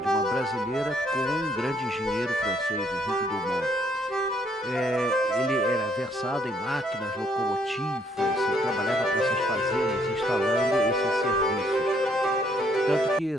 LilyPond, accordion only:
\new Staff \with { instrumentName = "Accordion" } { \time 6/8 \key g \mixolydian \tempo 4. = 118 g'8 b'8 a'8 b'8 e''8 d''8 | c''8 b'8 c''8 a'4. | b'8 d''8 e''8 d''8 b'4 | g'8 a'8 b'8 c''4. |
g'8 b'8 a'8 b'16. f''32 e''16. e''32 d''8 | c''8 e''8 d''8 c''4. | g'8 b'16. b'32 a'8 b'8 e''8 c''8 | g'2~ g'8 r8 |
g'8 b'8 a'8 b'8 e''8 d''8 | c''8 b'8 c''8 a'4. | b'8 d''8 e''8 d''8 b'4 | g'8 a'8 b'8 c''16. d''32 c''16. b'32 c''8 |
g'8 b'8 a'8 b'8 e''8 d''8 | }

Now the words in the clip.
de uma brasileira com um grande engenheiro francês, Henrique Dumont. É, ele era versado em máquinas, locomotivas, ele trabalhava para essas fazendas instalando esses serviços. Tanto que